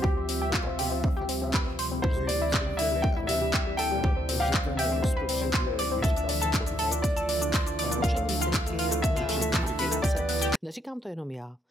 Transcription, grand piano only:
0.02 G4
0.52 F4
2.02 C5
2.27 D5
2.77 E5
3.02 G5
3.27 E5
3.77 G5
4.40 F5
4.77 E5
5.02 C5
6.02 E5
7.02 D5
8.02 F5
9.02 E5
10.02 D5

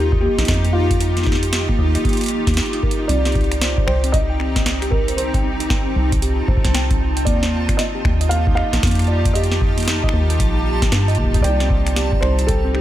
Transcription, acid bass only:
Already playing: D#2
0.38 A#1
0.48 F2
1.79 D#2
2.47 D#2
3.09 C2
3.88 C2
5.96 C2
6.48 G1
6.65 C2
7.27 D#2
8.05 D#2
8.73 A#1
8.83 F2
10.14 D#2
10.40 A#1
10.92 G2
11.18 D#1
11.44 C2
12.22 C2

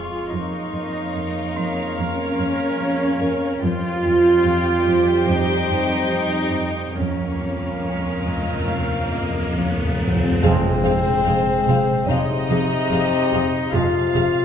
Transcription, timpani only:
6.97 F2
7.05 F2
7.13 F2
7.20 F2
7.28 F2
7.36 F2
7.44 F2
7.52 F2
7.60 F2
7.67 F2
7.74 F2
7.81 F2
7.90 F2
7.98 F2
8.06 F2
8.13 F2
8.22 F2
8.29 F2
8.37 F2
8.45 F2
8.52 F2
8.60 F2
8.68 F2
8.76 F2
8.84 F2
8.92 F2
9.00 F2
9.08 F2
9.15 F2
9.23 F2
9.30 F2
9.38 F2
9.46 F2
9.54 F2
9.62 F2
9.69 F2
9.77 F2
9.85 F2
9.92 F2
10.00 F2
10.08 F2
10.16 F2
10.23 F2
10.31 F2
10.42 F2

